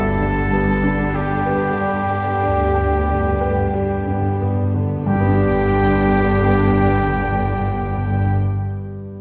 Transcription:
0.00 0.95 G1 medium
0.00 0.94 G2 medium
0.00 5.03 G2 medium
0.00 0.09 G2 soft
0.00 4.80 D3 medium
0.00 0.21 G3 soft
0.00 4.76 G3 medium
0.00 1.13 B3 soft
0.00 4.81 D4 soft
0.00 1.14 G4 soft
0.00 1.13 A4 medium
0.00 1.17 A4 medium
0.00 1.16 A5 medium
0.20 0.71 D3 soft
0.20 0.53 B3 soft
0.41 0.49 G2 soft
0.53 0.84 G3 soft
0.53 1.03 B3 soft
0.61 0.70 G2 soft
0.82 0.90 G2 soft
0.82 1.16 B3 soft
0.82 1.34 D4 soft
1.02 1.11 G2 soft
1.12 1.22 G2 soft
1.12 1.47 G3 soft
1.12 4.59 B3 medium
1.12 1.65 G4 soft
1.12 4.42 G4 soft
1.12 4.59 G4 medium
1.12 4.43 G4 medium
1.12 4.42 G5 soft
1.23 1.31 G2 soft
1.32 1.42 G2 soft
1.43 1.51 G2 soft
1.43 1.79 B3 soft
1.43 1.98 B4 soft
1.52 1.62 G2 soft
1.63 1.72 G2 soft
1.73 1.81 G2 soft
1.77 2.11 G3 soft
1.77 2.30 D5 soft
1.83 1.92 G2 soft
1.93 2.03 G2 soft
2.04 2.14 G2 soft
2.10 2.43 B3 soft
2.10 2.63 G5 soft
2.15 2.24 G2 soft
2.25 2.34 G2 soft
2.35 2.45 G2 soft
2.43 3.53 D2 soft
2.43 3.53 D2 medium
2.43 2.73 G3 soft
2.43 2.96 D5 soft
2.47 2.56 G2 soft
2.58 2.67 G2 soft
2.69 2.79 G2 soft
2.74 3.08 B3 soft
2.74 3.28 G5 soft
2.80 2.89 G2 soft
2.90 3.00 G2 soft
3.01 3.10 G2 medium
3.08 3.22 G2 medium
3.08 3.43 G3 soft
3.08 3.62 D5 soft
3.23 3.32 G2 medium
3.34 3.43 G2 medium
3.41 3.76 B3 soft
3.41 3.94 B4 soft
3.45 3.54 G2 medium
3.56 3.65 G2 medium
3.67 3.75 G2 medium
3.74 3.85 G2 medium
3.74 4.09 G3 soft
3.74 4.28 G4 soft
3.87 3.96 G2 medium
3.97 4.07 G2 medium
4.07 4.18 G2 medium
4.07 4.42 B3 soft
4.07 4.62 D4 soft
4.19 4.29 G2 medium
4.30 4.40 G2 medium
4.41 4.52 G2 medium
4.41 4.76 G3 soft
4.41 4.94 B3 soft
4.53 4.62 G2 medium
4.63 4.73 G2 medium
4.74 4.84 G2 medium
4.74 5.07 D3 soft
4.74 5.08 B3 soft
4.85 4.94 G2 medium
4.96 5.05 G2 medium
5.06 8.32 G1 medium
5.06 8.31 G2 soft
5.06 8.31 G2 medium
5.06 5.14 G2 medium
5.06 8.31 D3 medium
5.06 8.31 B3 medium
5.06 8.33 B3 medium
5.06 8.32 D4 medium
5.06 8.32 G4 medium
5.06 8.33 G4 medium
5.06 8.31 G5 medium
5.06 8.32 G5 medium
5.13 5.22 G2 medium
5.13 8.38 G3 soft
5.20 5.29 G2 medium
5.20 8.45 B3 soft
5.27 5.36 G2 soft
5.27 8.52 D4 soft
5.34 5.43 G2 medium
5.34 8.59 G4 soft
5.41 8.66 D5 soft
5.51 5.59 G2 medium
5.59 5.67 G2 medium
5.67 5.73 G2 medium
5.73 5.80 G2 medium
5.80 5.88 G2 medium
5.88 5.95 G2 medium
5.95 6.03 G2 medium
6.03 6.10 G2 soft
6.10 6.17 G2 medium
6.17 6.24 G2 medium
6.24 6.32 G2 medium
6.32 6.39 G2 medium
6.40 6.47 G2 medium
6.47 6.55 G2 medium
6.64 6.71 G2 medium
6.71 6.78 G2 medium
6.79 6.86 G2 medium
6.86 6.93 G2 medium
6.93 7.00 G2 medium
7.00 7.07 G2 soft
7.07 7.14 G2 medium
7.15 7.22 G2 medium
7.23 7.30 G2 medium
7.30 7.37 G2 medium
7.37 7.44 G2 soft
7.44 7.52 G2 medium
7.52 7.59 G2 medium
7.59 7.66 G2 medium
7.66 7.74 G2 medium
7.74 7.81 G2 medium
7.82 7.89 G2 medium
7.89 7.96 G2 medium
7.96 8.03 G2 medium
8.03 8.10 G2 medium
8.10 8.18 G2 medium
8.18 8.26 G2 medium
8.26 8.33 G2 soft

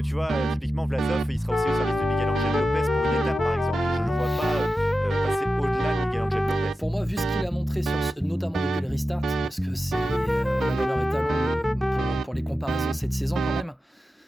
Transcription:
0.00 0.23 D2 medium
0.29 0.57 D2 medium
0.29 0.53 A#3 medium
0.29 0.54 D4 medium
0.29 0.54 G4 medium
0.64 1.34 D2 medium
0.98 1.22 A3 medium
0.98 1.22 D4 medium
0.98 1.23 F#4 medium
1.33 1.60 A1 medium
1.50 1.82 F#4 medium
1.50 1.86 A4 loud
1.67 1.95 A1 medium
1.67 1.91 A3 medium
1.67 1.91 D4 medium
1.67 1.91 F#4 medium
1.85 2.52 D4 medium
1.85 2.53 G4 medium
2.02 2.70 G1 medium
2.35 2.59 A#3 medium
2.35 2.60 D4 medium
2.35 2.60 G4 loud
2.53 2.85 D4 medium
2.53 2.89 A4 loud
2.70 2.98 D2 medium
2.87 3.22 G4 medium
2.87 3.23 A#4 loud
3.04 3.32 D2 medium
3.04 3.28 A#3 medium
3.04 3.28 D4 medium
3.04 3.29 G4 medium
3.21 3.39 D#4 medium
3.21 3.38 G4 medium
3.39 4.08 F1 medium
3.39 3.55 F4 medium
3.39 3.58 A4 loud
3.56 3.73 D#4 medium
3.56 3.73 G4 medium
3.73 3.97 C4 medium
3.73 4.05 C4 medium
3.73 4.09 F4 medium
3.73 3.97 F4 medium
3.73 3.97 A4 medium
4.07 4.35 D2 medium
4.07 4.59 D4 medium
4.07 4.41 F#4 medium
4.41 4.70 A1 medium
4.41 4.66 D4 medium
4.41 4.58 F#4 medium
4.41 4.66 F#4 medium
4.41 4.66 A4 medium
4.59 4.78 A4 medium
4.77 5.32 G1 medium
4.77 4.94 A#4 medium
4.93 5.11 C5 medium
5.10 5.34 D4 medium
5.10 5.35 G4 medium
5.10 5.27 A#4 medium
5.10 5.35 A#4 medium
5.27 5.60 G4 medium
5.45 5.73 A#1 medium
5.62 5.98 G4 medium
5.79 6.07 A#1 medium
5.79 6.03 D4 medium
5.79 6.04 G4 medium
5.79 6.04 A#4 medium
5.96 6.15 F#4 medium
6.13 6.69 G1 medium
6.13 6.31 G4 medium
6.31 6.63 G4 medium
6.48 6.72 D4 medium
6.48 6.72 G4 medium
6.48 6.73 A#4 medium
6.83 7.10 A#1 medium
7.17 7.45 A1 medium
7.17 7.41 D4 medium
7.17 7.41 G4 medium
7.17 7.41 A#4 medium
7.51 8.06 D2 medium
7.86 8.10 D4 medium
7.86 8.10 F#4 medium
7.86 8.10 A4 loud
8.20 8.48 F#2 medium
8.55 8.82 F#2 medium
8.55 8.79 D4 medium
8.55 8.79 F#4 medium
8.55 8.79 A4 medium
8.89 9.44 D2 medium
9.23 9.47 D4 medium
9.23 9.47 F#4 medium
9.23 9.48 A4 medium
9.58 9.72 F#2 medium
9.75 9.91 F#1 medium
9.91 10.08 A1 medium
9.91 10.16 D4 medium
9.91 10.16 F#4 medium
9.91 10.09 F#4 medium
9.91 10.16 A4 medium
10.09 10.25 C2 medium
10.09 10.26 A4 medium
10.27 10.82 C2 medium
10.27 10.43 A#4 loud
10.45 10.60 C5 medium
10.60 10.85 C4 medium
10.60 10.85 D#4 medium
10.60 10.85 G4 medium
10.60 10.69 A#4 medium
10.78 11.14 G4 medium
10.96 11.23 D#2 medium
11.13 11.48 A4 medium
11.29 11.57 D#2 medium
11.29 11.53 C4 medium
11.29 11.54 D#4 medium
11.29 11.54 G4 medium
11.47 11.63 A#4 medium
11.64 12.19 C2 medium
11.64 11.71 A4 medium
11.81 12.13 G4 medium
11.98 12.22 C4 medium
11.98 12.23 D#4 medium
11.98 12.23 G4 medium
12.33 12.60 D#2 medium
12.67 12.95 D#2 medium
12.67 12.91 C4 medium
12.67 12.91 D#4 medium
12.67 12.92 G4 medium
13.02 13.57 C2 medium
13.36 13.60 C4 medium
13.36 13.60 D#4 medium
13.36 13.60 G4 medium

